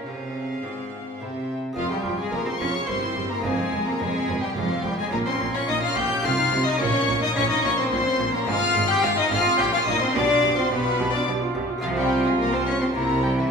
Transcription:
0.06 C3 C#4 G#4 F5
0.62 G#2 G#3 C4 F4
1.20 C3 C4 E4 C5 E5 G5
1.73 F1 F2 G#3 C4 F4 F5
1.77 F2 F3 F4
1.91 G3 G4 G#4 G5
2.04 F1 F2 F4
2.19 G#3 G#4 G#5
2.32 F1 F2 A#3 F4 A#4 A#5
2.46 C4 G#4 C5 C6
2.60 F1 F2 C#4 F4 C#5 C#6
2.74 G#4
2.84 A#3 C4 E4
2.88 G1 G2 C4 G4 C5 C6
3.03 E4
3.17 G1 G2 G4
3.30 A#3 E4 A#4 A#5
3.40 G#3 C4 F4
3.45 F1 F2 G#3 G#4 G#5
3.59 C4
3.73 F1 F2 G#3
3.87 A#3 C4 A#4 A#5
4.00 F1 F2 G#3 G#4 G#5
4.15 C4
4.29 F1 F2 G#3
4.43 G3 C4 G4 G5
4.56 F1 F2 F3 G#3 F4 F5
4.71 C4
4.84 F1 F2 G3 G#3 G4 G5
4.99 G#3 C4 G#4 G#5
5.09 A#1 A#2 A#3 C#4 F4 A#4 A#5
5.26 C4 C#4 C5 C6
5.40 A#1 A#2 A#3
5.54 C#4 C#5 C#6
5.68 A#1 A#2 A#3 D#4 D#5 D#6
5.82 C#4 F4 F5 F6
5.96 A#1 A#2 A#3 G4 G5 G6
6.10 C#4
6.21 C2 C3 D#4 F4 A4 F5 F6
6.38 D#4
6.52 C2 C3 F4
6.66 D#4 D#5 D#6
6.77 A#1 A#2 A#3 C#4 A#4 C#5 C#6
6.94 C#4
7.08 A#1 A#2 A#3
7.22 C#4 D#4 D#5 D#6
7.36 A#1 A#2 A#3 C#4 C#5 C#6
7.50 C#4 D#4 D#5 D#6
7.64 A#1 A#2 A#3 C#4 C#5 C#6
7.78 C4 C#4 C5 C6
7.91 A#1 A#2 A#3 C4 C5 C6
8.06 C#4
8.19 A#1 A#2 A#3
8.34 A#3 C#4 A#4 A#5
8.43 G#2 G#3 C4 C5 F6
8.47 G#1 G#2 G#3 F4 F5
8.61 C4
8.75 G#1 G#2 G#3
8.90 C4 G4 G5 G6
9.03 G#1 G#2 G#3 F4 F5 F6
9.18 C4 D#4 D#5 D#6
9.31 G#1 G#2 G#3 F4 F5 F6
9.46 C4
9.56 A#1 A#2 A#3 C#4 G4 G5 G6
9.73 C#4 F4 F5 F6
9.86 A#1 A#2 A#3 D#4 D#5 D#6
10.00 C4 C#4 C5 C6
10.12 B1 B2 D4 F4 G4 D5 D6
10.30 F4
10.42 B1 B2 G4
10.57 C4 F4 C5 C6
10.70 B1 B2 B3 G4 B4 B5
10.86 F4
10.98 B1 B2 G4
11.13 D4 F4 D5 D6
11.27 B1 B2 G4
11.41 F4
11.55 B1 B2 G4
11.69 F4
11.78 G#3 C4 F4
11.82 C2 C3 F3 F4 F5
11.96 G3 G4 G5
12.25 G#3 G#4 G#5
12.39 C2 A#3 A#4 A#5
12.53 C4 C5 C6
12.66 C#4 C#5 C#6
12.81 C4 C5 C6
12.92 C2 C3 A#3 C4 E4 A#4 A#5
13.23 G3 G4 G5
13.37 E3 E4 E5
13.47 G#3

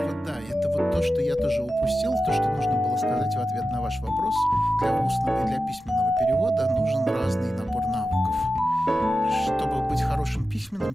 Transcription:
Already playing: F#2 C#4 D4 E4 A#4
0.32 C#2
0.48 F#2 D5
0.78 F#3 B3 E4 A4
0.93 E2 B4
1.38 D2 D5
1.69 E5
1.83 C#2
2.12 F#5
2.28 A1 A3 D4 G4 B4 G5
2.58 F#5
2.72 G1
3.02 A#3 D#4 G#4 D#5
3.17 G#1
3.62 C2
4.07 G1 A5
4.36 B5
4.52 A1
4.81 B3 E4 A4 C#5 G5
4.97 B1
5.27 B3 E4 A4 C#5
5.41 D2
5.72 muted upright bass stroke
5.87 E2 F#5
6.16 E5, muted upright bass stroke
6.32 G2
6.77 A2
7.07 B3 E4 A4 C#5
7.22 F#2
7.66 D2 F#5
8.11 F#2 A5
8.26 D2
8.41 B1
8.55 E2 B5
8.87 B3 E4 A4 C#5
9.00 D2 A5
9.31 G5
9.46 C2 A3 D4 G4 C5
9.90 B1
10.35 G#1
10.64 muted upright bass stroke
10.80 F1 A#3 D#4 G#4 C5

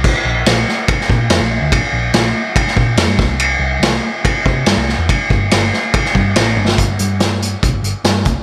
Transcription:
0.04 A#1, kick, crash
0.25 A#1
0.46 A#1, snare, ride bell
0.68 snare
0.88 kick, ride bell
1.01 snare
1.09 A#2, kick
1.30 F2, snare, ride bell
1.40 A#1
1.61 D2
1.72 A#1, kick, ride bell
1.92 A#1
2.13 A#1, snare, ride bell
2.56 kick, ride bell
2.67 snare
2.76 A#2, kick
2.97 F2, snare, ride bell
3.07 G2
3.19 C2, kick, snare
3.40 ride bell
3.59 C2
3.80 C2, snare, ride bell
4.25 kick, ride bell
4.45 C3, kick
4.66 G2, snare, ride bell
4.76 C2
4.89 snare
4.98 E2
5.09 G1, kick, ride bell
5.30 G1, kick
5.51 G1, snare, ride bell
5.73 snare
5.94 kick, ride bell
6.05 snare
6.15 G2, kick
6.36 A1, snare, ride bell
6.56 G1, high tom
6.68 snare
6.78 G1, kick, closed hi-hat
6.99 G2, closed hi-hat
7.20 snare, closed hi-hat
7.42 closed hi-hat
7.63 B1, kick, closed hi-hat
7.73 G1
7.83 G1, closed hi-hat
8.04 G2, snare, closed hi-hat
8.25 C2, kick, closed hi-hat

